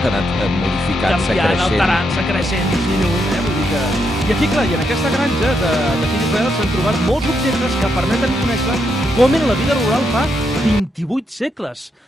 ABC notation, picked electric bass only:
X:1
M:4/4
L:1/8
Q:1/4=200
K:Clyd
V:1 name="Picked electric bass" clef=bass
=F,,, F,,, A,,, F,,, F,,, F,,, F,,, C,, | =F,,, F,,, F,,, C,, F,,, F,,, F,,, F,,, | G,,, G,,, C,, G,,, G,,, G,,, G,,, D,, | G,,, G,,, G,,, D,, G,,, G,,, G,,, E,, |
_E,, E,, G,, E,, E,, E,, E,, _B,, | _E,, E,, E,, _B,, E,, E,, E,, C,, | C,, C,, E,, C,, C,, C,, C,, G,, | C,, C,, C,, G,, C,, C,, C,, C,, |
D,, D,, G,, D,, D,, D,, D,, A,, |]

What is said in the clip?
que ha anat eh, modificant-se, canviant, creixent. alterant-se, creixent, disminuint, eh? Vull dir que... I aquí, clar, i en aquesta granja d'aquí d'Israel s'han trobat molts objectes que permeten conèixer com era la vida rural fa 28 segles.